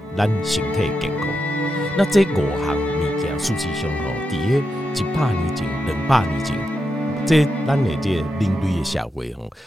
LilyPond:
<<
  \new Staff \with { instrumentName = "Cello" } { \time 4/4 \key d \major \tempo 4 = 53 a'4 b'4 a'4 g'4 | fis'4 e'4 d'4. r8 | }
  \new Staff \with { instrumentName = "Cello" } { \time 4/4 \key d \major a4 d'4 d'4 a8 b8 | cis'8 cis'4. b4 a4 | }
  \new Staff \with { instrumentName = "Cello" } { \clef bass \time 4/4 \key d \major fis4 e8 fis2~ fis8 | a2. a8 g8 | }
  \new Staff \with { instrumentName = "Cello" } { \clef bass \time 4/4 \key d \major d1 | cis2 d4 cis4 | }
>>